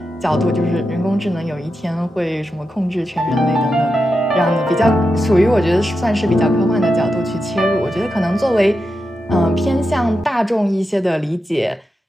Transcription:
0.00 0.32 E2 soft
0.00 0.33 D3 soft
0.00 0.32 E3 soft
0.00 0.34 G#3 soft
0.00 0.32 B3 soft
0.00 0.34 F4 soft
0.00 0.34 B4 medium
0.30 3.31 A2 soft
0.30 3.32 G3 soft
0.30 3.33 B3 soft
0.36 3.34 C4 soft
3.17 3.31 A5 medium
3.27 4.80 C3 soft
3.27 4.82 A#3 soft
3.35 4.84 D4 soft
3.35 4.85 D#4 medium
3.35 3.59 G5 medium
3.55 3.81 A5 medium
3.72 3.89 F5 medium
3.94 4.06 E5 medium
4.12 4.34 D#5 medium
4.30 4.56 D5 medium
4.47 4.64 C5 medium
4.67 4.80 A#4 medium
4.82 6.32 F2 medium
4.82 6.32 D#3 medium
4.82 6.32 A3 medium
4.82 6.33 F#4 medium
4.82 5.14 A4 medium
6.27 9.29 A#2 medium
6.27 9.29 F3 soft
6.34 9.32 A3 medium
6.34 9.34 D4 medium
6.82 7.53 E5 medium
7.58 8.53 D5 medium
9.29 10.24 F2 soft
9.29 10.24 F3 soft
9.29 10.24 G#3 soft
9.34 10.24 D#4 medium

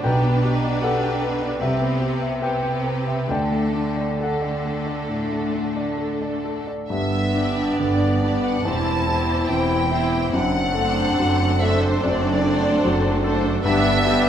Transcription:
0.03 1.58 B1 medium
0.03 1.58 B2 medium
0.03 1.58 D4 medium
0.03 1.58 G4 medium
0.03 1.58 B4 medium
0.03 0.79 B4 medium
0.03 0.78 G5 medium
0.24 0.55 B3 soft
0.45 0.76 G4 soft
0.64 0.95 D5 soft
0.83 1.58 A4 medium
0.83 1.15 B4 soft
0.83 1.57 F#5 medium
1.03 1.34 G5 soft
1.22 1.53 B4 soft
1.42 1.61 D5 soft
1.60 3.25 C2 soft
1.60 3.28 C3 medium
1.60 2.42 C4 soft
1.60 2.40 G4 soft
1.60 2.00 G4 soft
1.60 2.40 B4 soft
1.60 2.20 E5 medium
1.81 2.13 B3 soft
2.01 2.33 G4 soft
2.22 2.54 E5 soft
2.41 3.28 C4 soft
2.41 3.27 G4 soft
2.41 2.76 B4 soft
2.41 3.27 B4 soft
2.41 2.62 G5 medium
2.63 2.98 G5 soft
2.84 3.20 B4 soft
3.06 3.29 E5 soft
3.28 5.05 D2 medium
3.28 6.69 D3 soft
3.28 4.20 A3 soft
3.28 4.20 D4 soft
3.28 4.19 A4 soft
3.28 3.96 D5 soft
3.28 4.17 G5 medium
3.52 3.88 A3 soft
3.74 4.11 D4 soft
3.97 4.34 D5 soft
4.20 6.65 A3 soft
4.20 6.65 D4 soft
4.20 4.22 A4 soft
4.20 6.65 A4 soft
4.20 4.64 A4 soft
4.20 6.41 F#5 soft
4.42 4.78 D5 soft
4.65 5.01 A4 soft
4.87 5.22 D5 soft
5.09 5.44 A2 soft
5.32 5.67 A3 soft
5.54 5.90 D4 soft
5.77 6.12 D5 soft
5.98 6.35 A4 soft
6.22 6.58 D5 soft
6.45 6.81 A4 soft
6.67 6.90 D5 soft
6.89 7.69 G1 medium
6.89 7.69 G2 soft
6.89 8.61 G2 medium
6.89 7.75 B3 soft
6.89 7.76 B3 soft
6.89 7.75 D4 soft
6.89 7.75 E5 medium
7.34 8.21 B3 soft
7.34 8.06 D4 soft
7.34 8.21 D4 soft
7.34 8.21 G4 soft
7.34 8.21 D5 soft
7.79 8.56 G1 soft
7.79 8.55 G2 soft
7.79 8.49 D3 soft
7.79 8.69 B3 soft
7.79 8.65 B3 soft
7.79 8.64 D4 soft
7.79 8.65 D4 soft
7.79 8.44 D5 medium
7.79 8.45 D5 soft
8.23 8.65 B3 soft
8.23 8.65 D4 soft
8.23 8.64 G4 soft
8.23 8.64 D5 soft
8.43 8.67 F#5 soft
8.43 8.65 F#5 medium
8.65 9.40 E1 soft
8.65 9.39 E2 medium
8.65 10.28 E2 soft
8.65 9.07 C4 soft
8.65 9.49 C4 soft
8.65 9.50 C4 soft
8.65 9.07 E4 soft
8.65 9.48 E4 soft
8.65 9.50 E4 soft
8.65 9.07 G4 soft
8.65 9.07 C5 soft
8.65 9.50 A5 medium
8.65 9.49 A5 medium
9.08 9.89 C4 soft
9.08 9.89 E4 soft
9.08 9.75 E4 soft
9.08 9.89 G4 soft
9.08 9.89 C5 soft
9.49 10.23 E1 soft
9.49 10.22 E2 medium
9.49 10.16 E3 soft
9.49 10.31 C4 soft
9.49 10.35 E4 soft
9.49 10.32 E4 medium
9.49 10.31 G5 medium
9.49 10.32 G5 medium
9.90 10.32 C4 soft
9.90 10.31 E4 soft
9.90 10.33 E4 soft
9.90 10.32 G4 soft
9.90 10.32 C5 soft
10.31 11.08 F#1 medium
10.31 11.08 F#2 medium
10.31 11.99 F#2 medium
10.31 12.00 C4 medium
10.31 12.02 D4 soft
10.31 12.01 D4 medium
10.31 11.62 F#5 medium
10.31 11.58 F#5 medium
10.74 11.59 A3 soft
10.74 11.59 D4 soft
10.74 11.44 A4 soft
10.74 11.59 A4 soft
10.74 11.59 C5 soft
11.18 11.93 F#1 medium
11.18 11.93 F#2 medium
11.18 11.87 F#3 soft
11.60 12.41 A3 soft
11.60 12.41 D4 soft
11.60 12.42 A4 soft
11.60 12.28 A4 soft
11.60 12.42 C5 soft
11.60 11.82 E5 medium
11.81 12.02 C5 medium
11.81 12.03 C5 medium
12.02 12.74 F#1 medium
12.02 12.74 F#2 medium
12.02 13.61 F#2 soft
12.02 13.47 C4 medium
12.02 13.37 C4 medium
12.02 13.47 D4 medium
12.02 13.36 D4 medium
12.02 13.24 D5 medium
12.02 13.21 D5 medium
12.42 13.21 A3 medium
12.42 13.21 D4 medium
12.42 13.08 D4 medium
12.42 13.22 A4 medium
12.42 13.23 C5 medium
12.84 13.55 F#1 medium
12.84 13.55 F#2 medium
12.84 13.49 F#3 medium
13.23 13.64 A3 medium
13.23 13.64 D4 soft
13.23 13.64 A4 medium
13.23 13.64 C5 medium
13.63 14.29 G1 medium
13.63 14.29 G2 medium
13.63 14.29 B3 medium
13.63 14.05 B3 medium
13.63 14.29 D4 medium
13.63 14.05 D4 medium
13.63 14.05 G4 soft
13.63 14.05 B4 soft
13.63 14.29 E5 medium
14.06 14.29 B3 medium
14.06 14.29 D4 medium
14.06 14.29 G4 medium
14.06 14.29 B4 medium

